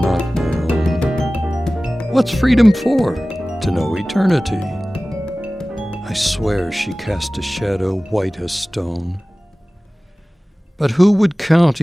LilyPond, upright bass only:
\new Staff \with { instrumentName = "Upright bass" } { \clef bass \time 4/4 \key ees \major \tempo 4 = 183 bes,,4. ees,4. ees,4 | ees,4. bes,,4. c,4 | r4. f,4. g,4 | r4. g,4. des,4 |
r4. aes,,4. ges,,4 | r4. des,4. des,4 | r4. aes,,4. ees,4 | r4. bes,,4. ees,4 |
r4. bes,,4. ees,4 | }